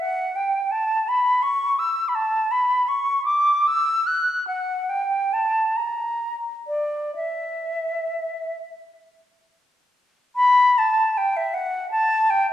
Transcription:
0.00 F#5
0.35 G5
0.71 A5
1.08 B5
1.42 C#6
1.79 E6
2.08 B5
2.15 A5
2.51 B5
2.88 C#6
3.25 D6
3.67 E6
4.07 F#6
4.47 F#5
4.89 G5
5.33 A5
5.76 A#5
6.67 D5
7.16 E5
10.36 B5
10.78 A5
11.17 G5
11.36 E5
11.54 F#5
11.91 A5
12.30 G5

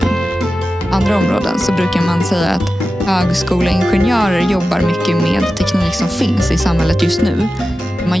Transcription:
0.01 F2 C3 F3 A3 C4 F4 A4 C5, high bongo, long guiro
0.21 A3 C4 F4, high bongo, high conga
0.32 F2
0.41 C3 F3 A3 C4 F4 A4, high bongo, high conga, short guiro, claves
0.61 A3 C4 F4 C5, high bongo, high conga, short guiro
0.81 C2 F4 A4, muted steel-string acoustic guitar stroke, high bongo, high conga, low conga, long guiro, claves
1.01 F2 F4 A4 C5, high conga
1.20 C3 F3 A3 C4 F4, high bongo, low bongo, high conga, short guiro
1.40 F2 A3 C4 F4 G4 B4, high bongo, short guiro
1.60 G2 B2 D3 G3 B3 G4, high bongo, high conga, long guiro, claves
1.80 G3 B3 G4 D5, high bongo
1.91 G2
2.00 B2 D3 G3 B3 G4, high bongo, low conga, short guiro
2.20 G3 B3 G4, high bongo, low conga, short guiro, claves
2.40 D2, muted steel-string acoustic guitar stroke, high bongo, low conga, long guiro
2.60 G2 B4, low bongo, low conga
2.80 B2 D3 G3 B3 G4, low bongo, low conga, short guiro, claves
3.00 G2 G3 B3 G4, low bongo, low conga, short guiro
3.20 C2 C3 D#3 G3 D4 G4, cowbell, high conga, long guiro
3.40 D#3 G3 G4 C5, high conga
3.60 D#4 G4, cowbell, high conga, short guiro, claves
3.71 G2
3.80 F4, cowbell, high conga, short guiro
3.91 C2
4.00 F2 F4 G#4, muted steel-string acoustic guitar stroke, cowbell, high conga, low conga, long guiro, claves
4.20 C2 F4 G#4, high conga, low conga
4.39 F3 G#3 C4 F4 F5, cowbell, high conga, short guiro
4.50 D#2
4.59 F3 G#3 C4 F4 C5, cowbell, short guiro
4.79 G#2 D#3 G#3 C4 D#4 G#4 C5, cowbell, high conga, long guiro, claves
4.99 G#3 C4 D#4 G#4, high conga
5.20 G#4 C5, cowbell, high conga, short guiro
5.30 D#2
5.40 C5 D5 D#5, cowbell, high conga, short guiro, claves
5.50 G#2
5.60 G2 B4 D5, muted steel-string acoustic guitar stroke, cowbell, high conga, long guiro
5.80 D2 G4, high conga
5.99 G3 B3 F4, cowbell, high conga, short guiro, claves
6.10 G2
6.19 B3 F4 G4, high conga, short guiro
6.39 C2 C3 D#3 G3 D4 G4, cowbell, high conga, long guiro
6.59 D#3 G3 D4 G4 C5, high conga
6.79 cowbell, high conga, short guiro, claves
6.89 G2
6.99 F4, cowbell, high conga, short guiro
7.09 D#2
7.19 F2, muted steel-string acoustic guitar stroke, cowbell, high conga, low conga, long guiro, claves
7.39 C2 G#4, high conga
7.59 F3 G#3 C4 F4 F5, cowbell, high conga, short guiro
7.69 G2
7.79 F3 G#3 C4 F4 C5, cowbell, short guiro
7.99 G#2 D#3 G#3 C4 D#4 G#4, cowbell, high conga, long guiro, claves

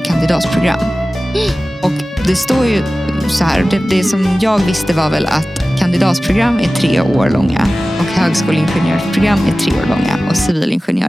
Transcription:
Already playing: B2 D4 D5
0.10 B1 E5, closed hi-hat
0.44 B1 F#4, snare, closed hi-hat
0.79 D4, closed hi-hat
1.13 B3 D5, closed hi-hat
1.48 D2 D3 C#5, kick, closed hi-hat
1.83 D3 D4, closed hi-hat
2.17 D2 C#5, kick, closed hi-hat
2.51 D2 F#4, snare, closed hi-hat
2.86 D4, closed hi-hat
3.20 A3 B4, closed hi-hat
3.54 G1 G3 A4, kick, closed hi-hat
3.89 G2 D4, closed hi-hat
4.09 G4
4.23 G1 G4 B4, closed hi-hat
4.57 G1 G4, snare, closed hi-hat
4.62 B4
4.91 D4, closed hi-hat
5.26 A3 C#5, closed hi-hat
5.60 C2 C3 D5, kick, closed hi-hat
5.94 C3 C4, closed hi-hat
6.28 C2 G4, kick, closed hi-hat
6.62 C2 D4, snare
6.80 snare
6.96 C4
7.14 mid tom
7.31 G3, mid tom
7.49 floor tom
7.64 A1 A2 E3 G3 A3 C#4 E4, kick, crash
7.98 A2 E3 G3 A3 C#4 E4 A4, closed hi-hat
8.16 A2
8.33 E3 G3 C#4 E4 C#5, closed hi-hat
8.38 C#4
8.67 G1 A2 E3 G3 A3 C#4 E4 C#5, snare, closed hi-hat
9.02 A2 E3 G3 C#4 E4, closed hi-hat
9.19 F#1
9.36 A2 E3 G3 C#4 E4, closed hi-hat
9.44 B4
9.70 G1 G2 D3 G3 B3 D4 B4, kick, closed hi-hat
9.74 B3
10.03 G2 D3 F#3 B3 D4, closed hi-hat
10.21 G2
10.38 D3 B3 D4, kick, closed hi-hat

